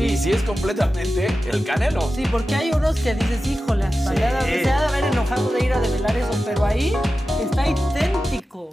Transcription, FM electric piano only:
4.64 4.79 D#4 medium
4.64 4.79 F#4 medium
4.64 4.79 G#4 medium
4.64 4.79 B4 medium
5.02 5.23 D#4 medium
5.02 5.23 F#4 medium
5.02 5.23 G#4 medium
5.02 5.23 C#5 loud
5.36 5.71 D#4 medium
5.36 5.71 F#4 medium
5.36 5.71 G#4 medium
5.36 5.71 C#5 medium
5.74 5.95 D#4 medium
5.74 5.95 F#4 medium
5.74 5.95 G#4 medium
5.74 5.95 B4 medium
6.22 6.34 D#4 medium
6.22 6.34 F#4 medium
6.22 6.34 G#4 medium
6.22 6.34 A#4 loud
6.56 6.72 C#4 medium
6.56 6.72 F4 medium
6.56 6.72 G#4 medium
6.56 6.72 B4 medium
6.94 7.15 C#4 medium
6.94 7.16 F4 medium
6.94 7.16 G#4 medium
6.94 7.16 C#5 loud
7.28 7.63 D#4 medium
7.28 7.63 F4 medium
7.28 7.63 F#4 medium
7.28 7.63 D#5 medium
7.66 7.87 D#4 medium
7.66 7.87 F4 medium
7.66 7.87 F#4 medium
7.66 7.87 C#5 loud
8.14 8.26 D#4 medium
8.14 8.26 F4 medium
8.14 8.26 F#4 medium
8.14 8.26 A#4 loud

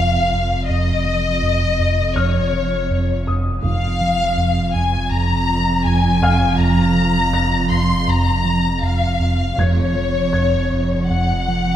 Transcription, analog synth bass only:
0.00 0.18 F2 soft
0.33 0.55 F2 soft
0.69 0.92 F2 medium
1.06 1.28 F3 soft
1.43 1.65 F2 soft
1.79 2.02 F2 soft
2.17 2.39 F2 medium
2.53 2.76 F3 soft
2.91 3.13 F2 soft
3.28 3.50 F2 soft
3.64 3.86 F2 medium
4.01 4.23 F3 soft
4.37 4.59 F2 soft
4.75 4.97 F2 soft
5.11 5.33 F2 medium
5.49 5.71 F3 soft
5.86 6.08 F2 soft
6.22 6.44 F2 soft
6.59 6.81 F2 medium
6.96 7.19 F3 soft
7.33 7.55 F2 soft
7.71 7.93 F2 soft
8.08 8.30 F2 medium
8.45 8.68 F3 soft
8.82 9.05 F2 soft
9.20 9.43 F2 soft
9.58 9.80 F2 medium
9.96 10.18 F3 soft
10.33 10.56 F2 soft
10.72 10.95 F2 soft
11.10 11.33 F2 medium
11.48 11.71 F3 soft

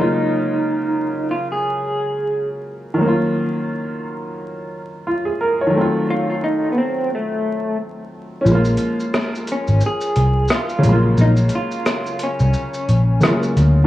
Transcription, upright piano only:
0.00 2.59 C#3 medium
0.00 2.61 F#3 medium
0.00 2.62 G#3 medium
0.00 2.64 A#3 medium
0.00 2.66 F4 medium
2.94 5.65 D#3 medium
2.94 5.68 F#3 medium
3.01 5.69 A#3 medium
3.01 5.71 C#4 medium
3.08 5.05 F4 medium
5.07 5.24 F4 medium
5.25 5.38 G#4 medium
5.40 5.58 A#4 medium
5.61 5.92 C#5 medium
5.66 8.38 D#3 medium
5.66 8.40 F#3 medium
5.73 8.42 A3 medium
5.73 8.44 C4 medium
5.80 8.45 F4 medium
8.41 10.80 F3 medium
8.41 10.78 C#4 medium
8.48 10.81 G#3 medium
8.48 10.83 A#3 medium
8.55 10.85 F4 medium
10.78 13.16 C#3 medium
10.78 13.18 F#3 medium
10.85 13.19 G#3 medium
10.85 13.21 A#3 medium
10.92 13.23 F4 medium
13.20 13.86 C#3 soft
13.20 13.86 F#3 soft
13.20 13.86 G#3 soft
13.25 13.86 A#3 soft
13.25 13.86 F4 medium

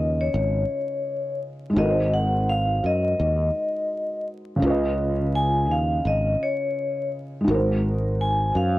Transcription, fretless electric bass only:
0.00 0.28 D#2 medium
0.34 0.63 G#1 loud
1.76 2.79 G#1 loud
2.84 3.13 F#2 medium
3.20 3.49 D#2 medium
4.62 5.70 C#2 loud
5.70 5.99 D#2 medium
6.05 6.35 G#1 medium
7.48 8.51 G#1 loud
8.55 8.78 F#2 medium

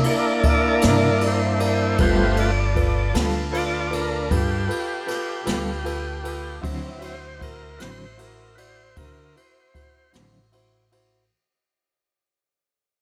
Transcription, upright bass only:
0.84 1.96 G2 medium
1.99 3.12 G1 loud
3.15 4.27 D2 medium
4.31 4.67 G2 loud
5.47 6.60 D2 medium
6.64 7.77 D2 loud
7.81 8.94 A1 medium
8.97 9.33 D3 loud
10.16 11.28 A1 medium

